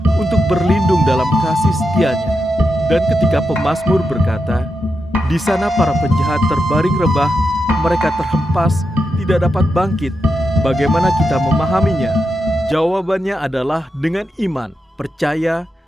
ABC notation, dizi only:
X:1
M:4/4
L:1/16
Q:1/4=94
K:none
V:1 name="Dizi"
e3 f a3 b a3 f e2 e2- | e12- e2 z2 | z2 f4 c'6 b4 | a6 z8 z2 |
e3 f a2 f2 e8 |]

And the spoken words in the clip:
untuk berlindung dalam kasih setianya. Dan ketika pemazmur berkata, di sana para penjahat terbaring rebah, mereka terhempas, tidak dapat bangkit. Bagaimana kita memahaminya? Jawabannya adalah dengan iman, percaya